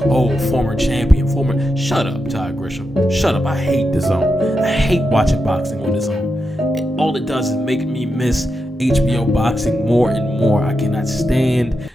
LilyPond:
<<
  \new Staff \with { instrumentName = "Felt piano" } { \time 4/4 \key cis \minor \tempo 4 = 81 << { cis''8 bis'8 cis''2 r4 | cis''8 bis'8 cis''8 e''16 dis''16 cis''16 e''8. dis''8 cis''8 | bis'16 bis'8. dis''4. r4. | cis''8 bis'8 cis''8 e''8 dis''2 | } \\ { e'4 e'2 r4 | a'2 a'2 | dis'4 bis'2 r4 | e'2 gis'2 | } >> }
  \new Staff \with { instrumentName = "Felt piano" } { \clef bass \time 4/4 \key cis \minor cis,8 a,8 cis'8 cis8 cis'8 a,8 cis'4 | fis,8 cis8 cis'8 fis'8 a8 cis8 cis'4 | gis,8 dis8 bis8 gis8 bis8 dis8 bis4 | cis,8 gis,8 e8 gis8 cis8 gis,8 e4 | }
>>